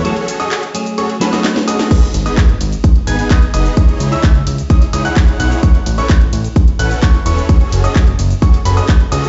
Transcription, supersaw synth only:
X:1
M:4/4
L:1/16
Q:1/4=129
K:G#phr
V:1 name="Supersaw synth"
[CFGAc]3 [CFGAd]2 z3 [CFGAc] z [CFGAB] [CFGAd] z2 [CFGAd]2 | [B,DGBd] z2 [B,DGBd] z6 [B,DGBg]2 [B,DGBd] z [B,DGBd]2 | [DEGcd]3 [DEGce]2 z3 [DEGcd] z [DEGcd] [DEGcf]3 [DEGcf]2 | [CEABc] z2 [CEABc] z6 [CEABf]2 [CEABc] z [CEABc]2 |
[CFGAc]3 [CFGAd]2 z3 [CFGAc] z [CFGAB] [CFGAd] z2 [CFGAd]2 |]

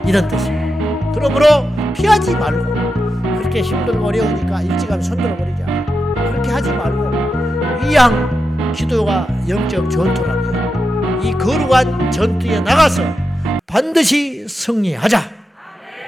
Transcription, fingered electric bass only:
X:1
M:4/4
L:1/8
Q:"Swing" 1/4=123
K:Ebm
V:1 name="Fingered electric bass" clef=bass
A,,, C,, E,,2 A,,,2 B,,,2 | E,, C,, B,,,2 B,,,2 F,,,2 | B,,, =D,, F,,2 F,,2 G,,,2 | F,,, A,,, =C,,2 C,,2 E,,2 |
A,,, C,, E,,2 E,,2 C,,2 | E,, C,, B,,,2 B,,,2 F,,,2 | B,,, =D,, F,,2 F,,2 G,,,2 |]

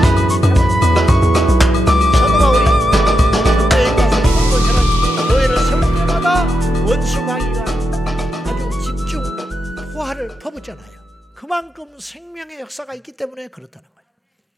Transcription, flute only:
X:1
M:4/4
L:1/16
Q:1/4=114
K:Edor
V:1 name="Flute"
b2 c'2 b4 c'4 z2 d'2- | d'12 a4 | b2 d'6 e'4 d'4 | b2 a2 a8 a4 |
b2 c' e' e'4 f'4 f'4 | e'12 z4 |]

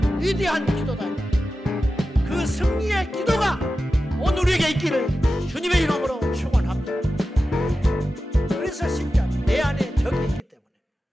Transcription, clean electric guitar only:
X:1
M:4/4
L:1/16
Q:1/4=92
K:Gmix
V:1 name="Clean electric guitar"
[_A,DG] z2 [A,DG] [A,D_A] z [A,DG] z3 [A,DA] z3 [A,DG] z | [EGc] z2 [EGc] [EGd] z [EGc] z3 [EGd] z3 [EGc] z | [FAB] z2 [FAB] [FAd] z [FAB] z3 [FAd] z3 [FAB] z | [FAB] z2 [FAB] [FAd] z [FAB] z3 [FAd] z3 [FAB] z |]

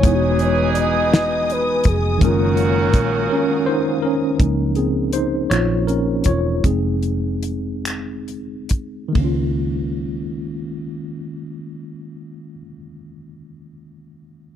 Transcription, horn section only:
X:1
M:6/8
L:1/8
Q:3/8=51
K:Db
V:1 name="Horn section"
[=E,^G,^D^G]4- [E,G,DG] z | [E,G,DG]4- [E,G,DG] z | z6 | z6 |
z6 | z6 |]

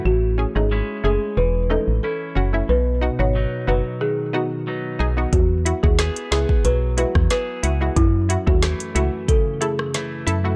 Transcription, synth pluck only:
X:1
M:4/4
L:1/16
Q:1/4=91
K:E
V:1 name="Synth pluck"
z2 [CG] [A,CD] z2 [A,CG] z3 [A,CD] z3 [CF] [A,CE] | z2 [DF] [B,DF] z2 [B,DF] z3 [B,DF] z3 [DG] [B,DF] | z2 [EF] [G,EF] z2 [G,EG] z3 [G,EF] z3 [EF] [G,EF] | z2 [EF] [A,EF] z2 [A,EF] z3 [A,EA] z3 [EA] [A,EF] |]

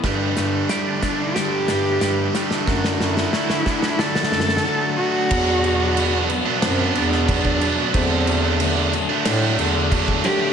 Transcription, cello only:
X:1
M:4/4
L:1/8
Q:1/4=91
K:Bphr
V:1 name="Cello"
z D3 G4 | z E3 A3 F- | F3 B, C D D2 | C2 z4 z G |]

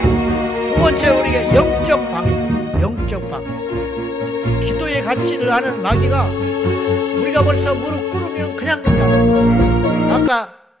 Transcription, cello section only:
X:1
M:3/4
L:1/8
Q:1/4=123
K:Gb
V:1 name="Cello section" clef=bass
B,3 D E2 | C2 B,2 z2 | B,, B,, B,, B,, B,, B,, | B,, B,, B,, B,, B,, B,, |
G,, G,, G,, G,, G,, G,, | G,, G,, G,, G,, G,, G,, | B,,2 B,,2 B,,2 |]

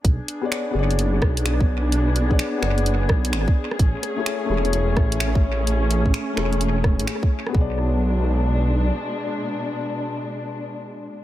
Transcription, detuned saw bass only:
X:1
M:4/4
L:1/16
Q:"Swing 16ths" 1/4=128
K:Bdor
V:1 name="Detuned saw bass" clef=bass
B,,, z4 z F,,,4 B,,,2 B,,,4- | B,,,4 z2 F,,,4 B,,,2 G,,, z3 | A,,, z4 z E,,,4 A,,,2 A,,,4- | A,,,4 z2 E,,,4- E,,, A,,, z4 |
B,,,12 z4 | z16 |]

